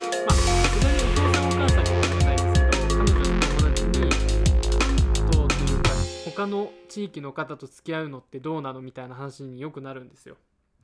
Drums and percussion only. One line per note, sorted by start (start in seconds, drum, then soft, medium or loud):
0.04 closed hi-hat soft
0.12 open hi-hat medium
0.30 kick loud
0.30 closed hi-hat medium
0.30 crash loud
0.38 cross-stick soft
0.47 closed hi-hat medium
0.64 snare loud
0.64 closed hi-hat loud
0.73 cross-stick soft
0.73 closed hi-hat soft
0.82 kick loud
0.82 closed hi-hat medium
0.99 closed hi-hat medium
1.16 closed hi-hat medium
1.25 cross-stick soft
1.34 snare loud
1.34 closed hi-hat loud
1.42 closed hi-hat soft
1.51 closed hi-hat medium
1.68 kick loud
1.68 closed hi-hat medium
1.86 closed hi-hat medium
2.03 snare loud
2.03 closed hi-hat loud
2.12 cross-stick soft
2.12 closed hi-hat soft
2.20 kick loud
2.20 closed hi-hat medium
2.38 closed hi-hat medium
2.55 kick loud
2.55 closed hi-hat medium
2.73 snare loud
2.73 closed hi-hat medium
2.81 closed hi-hat soft
2.90 closed hi-hat medium
3.07 kick loud
3.07 closed hi-hat medium
3.16 cross-stick soft
3.25 closed hi-hat medium
3.42 snare loud
3.42 closed hi-hat medium
3.51 cross-stick soft
3.51 closed hi-hat soft
3.59 kick loud
3.59 closed hi-hat medium
3.77 closed hi-hat medium
3.94 closed hi-hat medium
4.03 cross-stick soft
4.11 snare loud
4.11 closed hi-hat medium
4.20 closed hi-hat soft
4.29 open hi-hat medium
4.46 kick loud
4.46 closed hi-hat medium
4.63 closed hi-hat medium
4.72 closed hi-hat soft
4.81 snare loud
4.81 closed hi-hat medium
4.89 cross-stick soft
4.89 closed hi-hat soft
4.98 kick loud
4.98 closed hi-hat medium
5.15 closed hi-hat medium
5.33 kick loud
5.33 closed hi-hat medium
5.50 snare loud
5.50 closed hi-hat medium
5.59 closed hi-hat soft
5.67 open hi-hat medium
5.85 snare loud
5.85 floor tom loud
5.85 crash medium